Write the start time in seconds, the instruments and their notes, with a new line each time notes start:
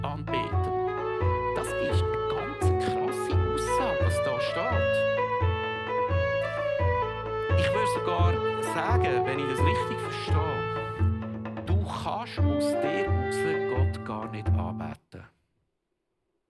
Already playing: upright bass A1
0.05 tombak ka
0.27 santur E4, kamancheh E4, tombak tek
0.44 kamancheh G#4
0.51 upright bass A1, santur F#4, kamancheh F#4, tombak dum
0.74 tombak ka
0.87 kamancheh G#4, santur G#4
0.98 santur A4, kamancheh A4, tombak tek
1.20 upright bass A1, kamancheh B4, santur B4, tombak dum
1.55 kamancheh A4
1.67 kamancheh C#5, santur C#5, tombak tek
1.90 upright bass A1, kamancheh A4, santur A4, tombak dum
2.15 tombak ka
2.37 kamancheh G#4, tombak tek
2.61 upright bass A2, santur F#4, kamancheh F#4, tombak dum
3.07 santur G#4, kamancheh G#4, tombak tek
3.31 upright bass A1, santur A4, kamancheh A4, tombak dum
3.67 santur B4, kamancheh B4
3.78 kamancheh C#5, tombak tek
4.00 upright bass A1, santur D5, kamancheh D5, tombak dum
4.37 santur C#5, kamancheh C#5
4.47 tombak tek
4.51 kamancheh E5
4.64 santur B4
4.70 upright bass A1, santur C#5, kamancheh C#5, tombak dum
4.93 tombak ka
5.17 kamancheh B4, santur B4, tombak tek
5.40 upright bass A2, santur A4, kamancheh A4, tombak dum
5.63 tombak tek
5.75 tombak ka
5.87 santur B4, kamancheh B4, tombak tek
5.98 tombak ka
6.09 upright bass A1, kamancheh C#5, santur C#5, tombak dum
6.33 tombak ka
6.41 kamancheh D5 E5, santur D5
6.57 santur C#5, kamancheh C#5, tombak tek
6.79 upright bass A1, kamancheh B4, santur B4, tombak dum
7.02 kamancheh A4, santur A4
7.26 kamancheh A4, santur A4, tombak tek
7.49 upright bass A1, santur C#5, kamancheh C#5, tombak dum
7.73 kamancheh B4, tombak ka
7.95 kamancheh A4, tombak tek
8.18 upright bass A2, kamancheh A4, santur A4, tombak dum
8.27 santur A4
8.35 santur A4
8.42 santur A4
8.50 santur A4
8.56 santur A4
8.63 kamancheh E4, santur A4, tombak tek
8.71 santur A4
8.88 upright bass A1, santur F#4, kamancheh F#4, tombak dum
9.12 tombak ka
9.25 kamancheh G#4 A4
9.29 kamancheh G#4
9.35 kamancheh A4, tombak tek
9.58 upright bass A1, kamancheh B4, santur B4, tombak dum
9.80 kamancheh A4, santur A4
10.03 kamancheh G#4, santur G#4, tombak tek
10.27 upright bass A1, kamancheh G#4, santur A4, tombak dum
10.39 kamancheh A4
10.53 tombak ka
10.76 tombak tek
10.96 upright bass A2, tombak dum
11.22 tombak tek
11.34 tombak ka
11.45 tombak tek
11.57 tombak ka
11.66 upright bass A2, tombak dum
12.37 upright bass A2, santur D4, kamancheh D4, tombak dum
12.60 tombak ka
12.71 santur F4 G4, kamancheh F4
12.77 santur F4
12.83 santur G4, kamancheh G4, tombak tek
13.06 upright bass A2, santur G4, kamancheh G4, tombak dum
13.30 tombak ka
13.54 tombak tek
13.76 upright bass A2, tombak dum
14.00 tombak ka
14.22 tombak tek
14.45 upright bass A2, tombak dum
14.69 tombak ka